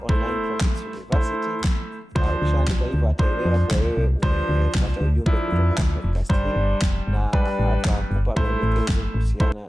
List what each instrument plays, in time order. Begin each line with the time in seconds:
0.09 grand piano A3 E4 C5, kick
0.61 kick, snare, clap
1.12 grand piano A3 E4 C5, kick
1.64 kick, snare, clap
2.15 fm bass D2, grand piano F3 D4 C5, kick
2.42 fm bass D2
2.67 fm bass C2, kick, snare, clap
2.93 fm bass D2
3.19 grand piano F3 D4 C5, kick
3.45 fm bass F2
3.71 fm bass D2, kick, snare, clap
3.97 fm bass C2
4.22 fm bass D2, grand piano F3 D4 C5, kick
4.49 fm bass D2
4.74 fm bass C2, kick, snare, clap
5.00 fm bass D2
5.26 grand piano F3 D4 E4, kick
5.52 fm bass F2
5.78 fm bass D2, kick, snare, clap
6.04 fm bass F1
6.29 fm bass G1, grand piano G3 D4 C5, kick
6.56 fm bass G1
6.81 fm bass F1, kick, snare, clap
7.07 fm bass G1
7.33 grand piano G3 D4 B4, kick
7.59 fm bass A1
7.85 fm bass G1, kick, snare, clap
8.11 fm bass G1
8.36 fm bass A1, grand piano A3 E4 C5, kick
8.62 fm bass A1
8.88 fm bass G1, kick, snare, clap
9.14 fm bass A1
9.40 grand piano A3 E4 C5, kick